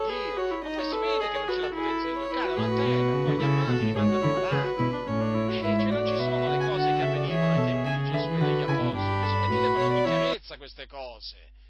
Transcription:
Already playing: A4
0.09 G#4 B4
0.37 F#4 C#5
0.51 E4
0.64 D#4 D#5
0.78 C#5
0.92 A4 B4
1.06 C#5
1.20 G#4 D#5
1.35 C#5
1.48 F#4 B4
1.62 A4
1.74 E4 G#4
1.89 A4
2.04 B4
2.17 C#5
2.30 E4 B4
2.44 F#4
2.57 A2 G#4
2.71 F#4
2.85 B2
3.13 C#3
3.26 D3
3.40 C#3 E4 A4
3.68 B2 F#4
3.82 A2
3.95 G#2 G#4 C#5
4.09 F#4
4.23 D3 E4
4.36 F#4
4.50 C#3 G#4 B4
4.64 F#4
4.78 B2 E4
4.92 D4
5.06 A2 C#4 C#5
5.20 D4
5.34 E4
5.48 F#4
5.62 G#2 E4 B4 E5
5.78 C#5
5.90 A2 F#4 D5
6.05 C#5
6.19 B2 B4 E5
6.47 C#3 F#5
6.61 G#5
6.74 D3 A4 F#5
7.01 C#3 E5
7.16 D5
7.29 E3 G#4 C#5 E5
7.57 B2 A4
7.71 G#4
7.85 C#3 E5 G#5
8.13 D3 B4 E5
8.27 E3
8.39 D3 F#4 F#5
8.67 C#3 E4 G#5
8.81 B2
8.94 G2 D4 G4 B5
9.22 A4
9.50 A2 F#4 B4
9.78 B2 C#5
9.92 D5
10.04 E3 E4 C#5 E5

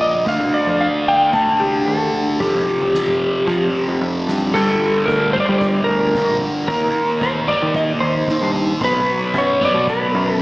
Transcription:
Already playing: A#2 F3 A#3
0.01 D#5
0.13 floor tom
0.26 D2 D3 A3 D4 F5, kick, floor tom
0.40 C2
0.54 D5
0.67 F2, floor tom
0.81 F5
1.07 G5, floor tom
1.33 D2 D3 A3 D4 A5, kick, floor tom
1.47 mid tom
1.60 C2 G4
1.86 D#2 A4
2.14 floor tom
2.27 floor tom
2.39 F2 C3 F3 G4, kick, floor tom
2.54 F2
2.68 floor tom
2.81 C2, floor tom
2.94 snare
3.08 floor tom, mid tom
3.21 floor tom
3.46 F2 C3 F3, kick, floor tom
3.74 floor tom
3.88 F2
4.01 F2
4.27 G2, snare
4.41 floor tom
4.54 G2 D3 G3 A4, kick, floor tom, crash
5.05 D2 A#4, kick
5.33 G2 D3 G3 C5, floor tom, mid tom
5.40 D5
5.46 G3 C5, floor tom
5.58 D5, kick, floor tom
5.84 A#4
5.88 D2
6.02 floor tom
6.15 G2 D3 G3, kick
6.29 A#1
6.41 floor tom
6.68 D#2 D#3 A#3 D#4 A#4, kick, floor tom
7.21 D#2 C5, kick
7.48 D#3 A#3 D#4 D5, floor tom, mid tom
7.61 D#3, floor tom
7.75 D#5, kick, floor tom
8.00 D#2 C5
8.15 floor tom
8.28 D#3 A#3 D#4, kick
8.42 G2
8.54 floor tom
8.81 B1 B2 F#3 B3 B4, kick, floor tom
9.34 F#2 C#5, kick
9.61 B2 F#3 B3, floor tom, mid tom
9.65 D5
9.74 B2, floor tom
9.87 B4, kick, floor tom
10.15 F#2
10.27 floor tom

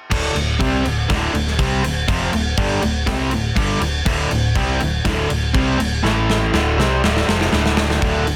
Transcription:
0.10 D1 D2 A2 D3, kick, crash
0.35 D1 D2 A2, crash
0.59 C2 C3 G3 C4, kick, crash
0.85 D1 D2 A2, crash
1.09 D1 D2 A2 D3, kick, snare, crash
1.33 D1 D2 A2, crash
1.47 snare
1.58 C2 C3 G3 C4, kick, crash
1.83 D1 D2 A2, crash
2.08 F1 F2 C3 F3, kick, crash
2.33 D1 D2 A2, crash
2.58 G1 G2 D3 G3, kick, crash
2.82 D1 D2 A2, crash
3.06 C2 C3 G3 C4, kick, snare, crash
3.31 D1 D2 A2, crash
3.56 G1 G2 D3 G3, kick, crash
3.80 D1 D2 A2, crash
4.05 D1 D2 A2 D3, kick, crash
4.30 D1 D2 A2, crash
4.55 C2 C3 G3 C4, kick, crash
4.80 D1 D2 A2, crash
5.05 D1 D2 A2 D3, kick, snare, crash
5.30 D1 D2 A2, crash
5.54 C2 C3 G3 C4, kick, crash
5.79 D1 D2 A2, crash
6.03 A1 A2 E3 A3, snare
6.30 snare
6.53 D1 D2 A2 D3, snare
6.77 C2 C3 G3 C4, snare
7.03 D1 D2 A2 D3, snare
7.17 snare
7.28 F1 F2 C3 F3, snare
7.41 snare
7.52 D1 D2 A2 D3, snare
7.66 snare
7.77 snare
7.90 snare
8.01 D1 D2 A2 D3, kick, crash
8.27 D2 A2, crash

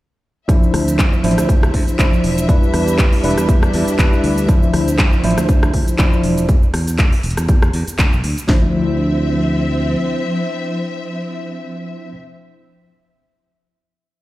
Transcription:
0.48 F3 C4 D4 E4 C5 E5, kick, closed hi-hat, shaker
0.63 shaker
0.74 D2, cross-stick, open hi-hat
0.88 closed hi-hat, shaker
0.99 C2, kick, clap, closed hi-hat, shaker
1.13 shaker
1.23 A1 F3 D4 E4 C5, open hi-hat
1.31 closed hi-hat
1.38 D2, cross-stick, closed hi-hat, shaker
1.49 kick, closed hi-hat, shaker
1.63 cross-stick, shaker
1.74 D2, kick, open hi-hat
1.88 muted fingered electric bass stroke, closed hi-hat, shaker
1.99 D2 F3 D4 E4 C5, kick, clap, closed hi-hat, shaker
2.13 shaker
2.24 E1, open hi-hat
2.38 closed hi-hat, shaker
2.48 G3 D4 E4 G4 B4, kick, closed hi-hat, shaker
2.63 shaker
2.74 E2, cross-stick, open hi-hat
2.88 closed hi-hat, shaker
2.99 D2, kick, clap, closed hi-hat, shaker
3.13 open hi-hat, shaker
3.23 E1 G3 D4 E4 B4, open hi-hat
3.31 closed hi-hat
3.38 E2, cross-stick, closed hi-hat, shaker
3.49 kick, closed hi-hat, shaker
3.63 cross-stick, shaker
3.74 E2, open hi-hat
3.88 muted fingered electric bass stroke, closed hi-hat, shaker
3.99 E2 G3 D4 E4 B4, kick, clap, closed hi-hat, shaker
4.13 shaker
4.24 D2, open hi-hat
4.38 closed hi-hat, shaker
4.48 F3 C4 D4 E4 C5, kick, closed hi-hat, shaker
4.63 shaker
4.74 D2, cross-stick, open hi-hat
4.88 closed hi-hat, shaker
4.99 C2, kick, clap, closed hi-hat, shaker
5.13 shaker
5.23 A1 F3 D4 E4 C5, open hi-hat
5.31 closed hi-hat
5.38 D2, cross-stick, closed hi-hat, shaker
5.49 kick, closed hi-hat, shaker
5.63 cross-stick, shaker
5.74 D2, kick, open hi-hat
5.88 muted fingered electric bass stroke, closed hi-hat, shaker
5.98 D2 F3 D4 E4 C5, kick, clap, closed hi-hat, shaker
6.13 shaker
6.23 E1, open hi-hat
6.38 closed hi-hat, shaker
6.49 kick, closed hi-hat, shaker
6.63 shaker
6.74 E2, cross-stick, open hi-hat
6.87 closed hi-hat, shaker
6.99 D2, kick, clap, closed hi-hat, shaker
7.12 open hi-hat, shaker
7.23 E1, open hi-hat
7.30 closed hi-hat
7.37 E2, cross-stick, closed hi-hat, shaker
7.49 kick, closed hi-hat, shaker
7.62 cross-stick, shaker
7.73 E2, open hi-hat
7.88 muted fingered electric bass stroke, closed hi-hat, shaker
7.99 D2, kick, clap, closed hi-hat, shaker
8.13 B1, shaker
8.24 D2, open hi-hat
8.38 closed hi-hat, shaker
8.48 D2 F3 C4 D4 E4 C5 E5, kick, snare

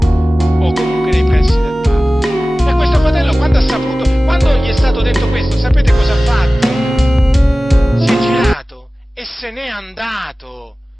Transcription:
0.02 D#2 D#3 A#3 C#4 F4 F#4, kick, closed hi-hat
0.39 D#3 A#3 C#4 F#4 F5, closed hi-hat
0.76 cross-stick, closed hi-hat
1.13 C#2, closed hi-hat
1.33 kick
1.48 A#4, kick, closed hi-hat
1.85 C2 D#3 A#3 C#4 G#4 F5, kick, closed hi-hat
2.22 F#4, cross-stick, closed hi-hat
2.59 B1 F4, closed hi-hat
2.95 C2 C3 C4 D#4 F#4 A#4, kick, closed hi-hat
3.18 C#4
3.32 C3 C4 D#4 F#4 A#4, closed hi-hat
3.52 kick
3.69 cross-stick, closed hi-hat
4.05 A#1, closed hi-hat
4.41 F1 F3 C4 D#4 A4 C#5, kick, closed hi-hat
4.77 F3 C4 D#4 G#4 C5, kick, closed hi-hat
4.87 A4
4.99 G1
5.14 cross-stick, closed hi-hat
5.35 F1
5.51 A1, closed hi-hat
5.71 kick
5.87 A#1 A#2 C#3 A#3 G#4 C5, kick, closed hi-hat, crash
6.26 closed hi-hat
6.62 C4, finger snap, snare, closed hi-hat
6.98 C2, closed hi-hat
7.18 kick
7.34 C#4, kick, closed hi-hat
7.70 A#1 A#2 A#3 C#4 G#4 C5, kick, closed hi-hat
7.92 A#2
8.00 E4
8.07 A#2 A#3 C#4 F4 G#4 C5, finger snap, snare, closed hi-hat
8.43 B1 G#4, closed hi-hat

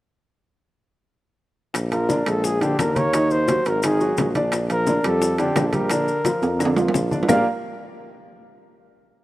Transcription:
1.74 A#1, high bongo, high conga, high timbale, claves, maracas
1.92 F3 F4 A#4, high conga, high timbale, maracas
2.09 D4 D5, high bongo, high conga, maracas
2.26 A#1 G#3 G#4 A4, high conga, high timbale, claves, maracas
2.44 G#4, high bongo, high conga, maracas
2.61 D3 D4 G4, high conga, high timbale, maracas
2.79 D#2 A#4, high bongo, low bongo, high conga, high timbale, claves, maracas
2.95 A#3 A#4 C#5, high conga, high timbale, maracas
3.13 D#3 D#4, high bongo, high conga, high timbale, claves, maracas
3.31 C5, high bongo, high conga, maracas
3.48 F#3 F#4, high bongo, high conga, high timbale, maracas
3.65 G#1 A#4, high conga, high timbale, maracas
3.83 D#3 D#4 G#4, high bongo, high conga, high timbale, claves, maracas
4.01 F#3 F#4, high bongo, high conga, maracas
4.17 A#1, high bongo, low bongo, high conga, high timbale, low timbale, maracas
4.35 D4 D5, high bongo, high conga, high timbale, maracas
4.52 high bongo, high conga, high timbale, claves, maracas
4.70 F3 F4 A#4, high conga, high timbale, maracas
4.87 D4 D5, high bongo, high conga, maracas
5.03 F2 G3 G4 A4, high conga, high timbale, claves, maracas
5.22 high bongo, high conga, maracas
5.38 D3 D4 G4, high conga, high timbale, maracas
5.55 A#1, high bongo, low bongo, high conga, high timbale, low timbale, claves, maracas
5.68 A4
5.73 G3 G4 A#4, high conga, high timbale, maracas
5.90 D3 D4, high bongo, high conga, high timbale, claves, maracas
6.08 high bongo, high conga, maracas
6.25 F3 F4, high bongo, high conga, high timbale, maracas
6.42 F2, high conga, high timbale, maracas
6.59 D3 D4, high bongo, high conga, claves, maracas
6.65 high timbale
6.76 F3 F4, high bongo, high conga, low timbale, maracas
6.88 low timbale
6.94 A#1, high bongo, low bongo, high conga, maracas
7.11 D4 D5, high bongo, high conga, maracas
7.23 low timbale
7.28 A#1 A#3 F4 G4 A#4 D5 F5, low bongo, low conga, low timbale, claves, maracas

